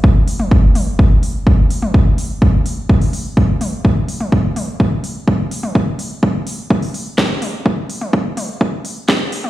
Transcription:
\new DrumStaff \with { instrumentName = "Drums" } \drummode { \time 4/4 \tempo 4 = 126 bd8 hho16 toml16 bd8 <hho toml>8 bd8 hho8 bd8 hho16 toml16 | bd8 hho8 bd8 hho8 bd16 hho16 hho8 bd8 <hho toml>8 | bd8 hho16 toml16 bd8 <hho toml>8 bd8 hho8 bd8 hho16 toml16 | bd8 hho8 bd8 hho8 bd16 hho16 hho8 <bd sn>8 <hho toml>8 |
bd8 hho16 toml16 bd8 <hho toml>8 bd8 hho8 <bd sn>8 hho16 toml16 | }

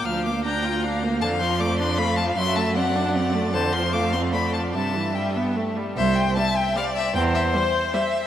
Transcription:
<<
  \new Staff \with { instrumentName = "Violin" } { \time 3/4 \key bes \lydian \tempo 4 = 153 f'''8 d'''8 bes''4. r8 | \key c \major a''8 c'''8 d'''8 c'''8 b''8 a''8 | c'''8 a''8 fis''4. r8 | a''8 c'''8 d'''8 c'''8 b''8 a''8 |
a''4 g''4 r4 | e''8 g''8 a''8 g''8 f''8 e''8 | g''8 e''8 c''4. r8 | }
  \new Staff \with { instrumentName = "Violin" } { \time 3/4 \key bes \lydian f''4 g''4 f''4 | \key c \major f''4 d''4 f''4 | e''4 d''4 d''4 | c''4 f''4 d''4 |
e''2~ e''8 r8 | c''4 e''4 d''4 | c''2 e''4 | }
  \new Staff \with { instrumentName = "Viola" } { \time 3/4 \key bes \lydian f8 bes8 d'8 f'8 d'8 bes8 | \key c \major d8 f8 a8 d'8 a8 f8 | fis8 a8 c'8 d'8 c'8 a8 | d8 f8 a8 c'8 a8 f8 |
c8 e8 g8 b8 a8 g8 | r4 g4 g4 | r4 g4 g4 | }
  \new Staff \with { instrumentName = "Cello" } { \clef bass \time 3/4 \key bes \lydian d,2. | \key c \major f,2. | fis,2. | f,2. |
g,2~ g,8 r8 | c,4 r2 | e,4 r2 | }
>>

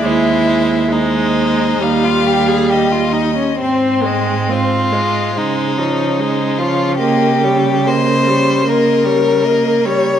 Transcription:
<<
  \new Staff \with { instrumentName = "Violin" } { \time 4/4 \key aes \major \tempo 4 = 70 c''4 c''4 f''4 ees''4 | c''8 ees''8 c''8 ees''8 c''8 des''8 c''8 des''8 | ees''8 des''8 ees''8 des''8 ees''8 des''8 ees''8 des''8 | }
  \new Staff \with { instrumentName = "Violin" } { \time 4/4 \key aes \major fes'4 ees'4~ ees'16 f'16 g'16 aes'16 g'16 f'16 ees'16 des'16 | c'4 f'4 ees'4. f'8 | g'4 c''4 bes'4. des''8 | }
  \new Staff \with { instrumentName = "Viola" } { \clef bass \time 4/4 \key aes \major aes4 aes4 g4.~ g16 r16 | c'8 aes8 c'8 aes8 aes8 f8 aes8 f8 | bes8 g8 bes8 g8 bes8 g8 bes8 g8 | }
  \new Staff \with { instrumentName = "Cello" } { \clef bass \time 4/4 \key aes \major ees,2 ees,4.~ ees,16 r16 | aes,2 des2~ | des1 | }
>>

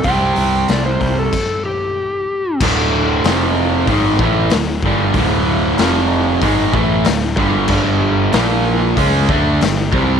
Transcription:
<<
  \new Staff \with { instrumentName = "Electric slide guitar" } { \time 4/4 \key d \minor \tempo 4 = 94 g''4 d''16 c''8 a'8. g'4. | r1 | r1 | r1 | }
  \new Staff \with { instrumentName = "Overdriven electric guitar" } { \clef bass \time 4/4 \key d \minor <c g c'>2 r2 | <d, a, d>4 <f, c f>4 <gis, ees gis>8 <a, e a>8 <d, a,>8 <g, d g>8 | <d, a, d>4 <f, c f>4 <gis, ees gis>8 <a, e a>8 <d, a,>8 <g, d g>8 | <g, d g>4 <bes, f bes>4 <cis gis cis'>8 <d a d'>8 <g, d>8 <c g c'>8 | }
  \new Staff \with { instrumentName = "Picked electric bass" } { \clef bass \time 4/4 \key d \minor c,8 c,8 c,8 c,8 r2 | d,,4 f,,4 gis,,8 a,,8 d,,8 g,,8 | d,,4 f,,4 gis,,8 a,,8 d,,8 g,,8 | g,,4 bes,,4 cis,8 d,8 g,,8 c,8 | }
  \new DrumStaff \with { instrumentName = "Drums" } \drummode { \time 4/4 <hho bd>8 hho8 <hho sn>8 <hho bd>8 <cymc bd>4 r4 | <cymc bd>4 <hho sn>4 <hho bd>8 bd8 <hho sn>8 bd8 | <hho bd>4 <hho sn>4 <hho bd>8 bd8 <hho sn>8 bd8 | <cymc bd>4 <hho sn>4 <hho bd>8 bd8 <hho sn>8 bd8 | }
>>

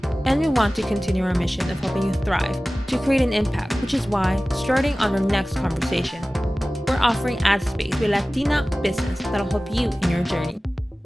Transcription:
<<
  \new Staff \with { instrumentName = "FM electric piano" } { \time 4/4 \key c \dorian \tempo 4 = 114 << { r1 | r1 | r2. f''8 a''8 | r1 |
r4. a''8 g''8 g''8 f''8 d''8 | } \\ { <e' f' g' c''>8 <e' f' g' c''>8 r8 <e' f' g' c''>4 r4 <ees' f' bes' cis'' d''>8~ | <ees' f' bes' cis'' d''>8 <ees' f' bes' d''>8 r8 <ees' f' bes' d''>4 r4. | <ees' f' bes' d''>8 <ees' f' bes' d''>8 r8 <ees' f' bes' d''>4 r4. | <e' f' g' c''>8 <e' f' g' c''>8 r8 <e' f' g' c''>4 r4. |
<e' f' g' c''>8 <e' f' g' c''>8 r8 <e' f' g' c''>4 r4 <ees' f' bes' d''>8 | } >> }
  \new Staff \with { instrumentName = "Analog synth bass" } { \clef bass \time 4/4 \key c \dorian d,8 d,8 r8 c,8 r8 c,8 d,8 c,8~ | c,8 c,8 r8 c,8 r8 bes,,8 bes,,8 bes,,8 | c,8 c,8 r8 c,8 c16 r16 c16 c,16 c16 c,16 r16 c,16 | d,8 d,8 r8 c,8 r8 c,8 d,8 c,8 |
d,8 d,8 r8 c,8 r8 c,8 d,8 c,8 | }
  \new DrumStaff \with { instrumentName = "Drums" } \drummode { \time 4/4 <hh bd>8 hh16 hh16 <hc hh bd sn>8 hh16 hh16 <hh bd>8 hh16 hh16 <hc hh bd sn>8 hh16 hh16 | <hh bd>8 hh16 hh16 <hc hh bd sn>8 hh16 hh16 <hh bd>8 hh16 hh16 <hc hh bd sn>8 hh16 hh16 | <hh bd>16 hh16 hh16 hh16 <hc hh bd sn>16 hh16 hh16 hh16 <hh bd>8 hh16 hh16 <hc hh bd sn>16 hh16 hho16 hh16 | <hh bd>8 hh16 hh16 <hc hh bd sn>8 hh16 hh16 <hh bd>8 hh16 hh16 <hc hh bd sn>8 hh16 hh16 |
<hh bd>8 hh16 hh16 <hc hh bd sn>8 hh16 hh16 <hh bd>8 hh16 hh16 <hc hh bd sn>8 hh16 hh16 | }
>>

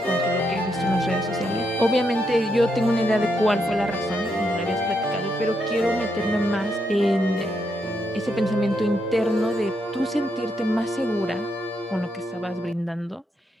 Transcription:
<<
  \new Staff \with { instrumentName = "Flute" } { \time 4/4 \key bes \major \tempo 4 = 77 ees''16 f''16 g''16 a''16 g''8 ees''16 f''16 g''4 a''8. f''16 | d''8 f''16 g''16 f''8 d''16 ees''16 f''8 g''8 d''8. ees''16 | f''16 d''16 ees''16 d''16 ees''8 f''16 ees''16 d''8. r16 c''4 | f'1 | }
  \new Staff \with { instrumentName = "Violin" } { \time 4/4 \key bes \major ees''16 f''16 g''16 a''16 g''8 ees''16 f''16 g''4 a''8. f''16 | d''8 f''16 g''16 f''8 d''16 ees''16 f''8 g''8 d''8. ees''16 | f''16 d''16 ees''16 d''16 ees''8 f''16 ees''16 d''4 c''4 | d''1 | }
  \new Staff \with { instrumentName = "Harpsichord" } { \time 4/4 \key bes \major <ees' g' c''>2 <c' f' c''>2 | <d' f' bes'>2 <d' g' bes'>2 | <f' bes' c''>2 <ees' a' c''>2 | <bes, bes d' f' bes' f''>1 | }
  \new Staff \with { instrumentName = "Harpsichord" } { \clef bass \time 4/4 \key bes \major c8 f,8 c,8 f,8 a,8 bes,8 d8 c8 | bes,8 f,8 d,8 f,8 g,8 bes,8 d8 a,8 | f,8 a,8 bes,8 g,8 f,8 a,8 c8 a,8 | r1 | }
  \new Staff \with { instrumentName = "Bassoon" } { \clef bass \time 4/4 \key bes \major c8 f,8 c,8 f,8 a,8 bes,8 d8 c8 | bes,8 f,8 d,8 f,8 g,8 bes,8 d8 a,8 | f,8 a,8 bes,8 g,8 f,8 a,8 c8 a,8 | bes,1 | }
>>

